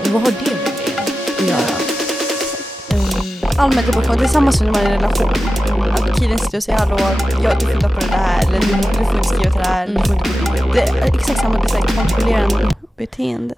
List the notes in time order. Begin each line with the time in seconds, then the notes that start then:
Already playing: F2 G#3 C#4 F4 C#5, riser
0.05 snare, closed hi-hat
0.25 snare, open hi-hat
0.46 C#5, snare, closed hi-hat
0.66 snare, closed hi-hat, low woodblock
0.77 closed hi-hat
0.87 snare, closed hi-hat
0.98 low woodblock
1.07 snare, closed hi-hat
1.27 F3 A#3 C#5, snare, closed hi-hat
1.39 snare
1.48 snare, closed hi-hat
1.59 snare
1.68 C#5, snare, closed hi-hat
1.79 snare
1.89 snare, open hi-hat
2.00 snare
2.09 C#5, snare, closed hi-hat
2.20 snare
2.30 C#5, snare, closed hi-hat
2.41 snare, closed hi-hat
2.91 F1, kick, crash
3.11 F1, closed hi-hat
3.43 D#1
3.52 kick, open hi-hat
3.72 C2, snare, clap
3.93 closed hi-hat, low woodblock
4.04 closed hi-hat
4.24 low woodblock
4.34 closed hi-hat
4.54 F1, kick
4.74 D#1, snare, closed hi-hat
4.86 low woodblock
5.15 F1, open hi-hat
5.36 snare, clap
5.47 low woodblock
5.56 G#1, closed hi-hat
5.67 closed hi-hat
5.97 closed hi-hat
6.17 F1, kick
6.38 F1, closed hi-hat
6.69 D#1
6.79 kick, open hi-hat
6.99 C2, snare, clap
7.19 closed hi-hat, low woodblock
7.31 closed hi-hat
7.51 low woodblock
7.60 closed hi-hat
7.81 kick
8.01 D#1, snare, closed hi-hat
8.12 low woodblock
8.42 F1, kick, open hi-hat
8.62 snare, clap
8.73 low woodblock
8.83 F1, closed hi-hat
8.94 closed hi-hat
9.23 closed hi-hat
9.44 F1, kick
9.64 F1, closed hi-hat
9.96 D#1
10.05 kick, open hi-hat
10.26 C2, snare, clap
10.46 closed hi-hat, low woodblock
10.57 closed hi-hat
10.77 low woodblock
10.87 closed hi-hat
11.07 F1, kick
11.28 D#1, snare, closed hi-hat
11.39 low woodblock
11.68 F1, open hi-hat
11.89 snare, clap
12.00 low woodblock
12.09 G#1, closed hi-hat
12.20 closed hi-hat
12.50 closed hi-hat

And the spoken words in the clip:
Och vad har det med grejen att göra? Ja, exakt. Mm, Allmänt typ, det är samma som när man är i en relation. mm, Att killen sitter och säger hallå, ja, du får inte ha på det där, eller du, Mm. du får inte skriva till det här, eller du Mm. får inte gå dit. Det är exakt samma, det är så här kontrollerande be- beteende.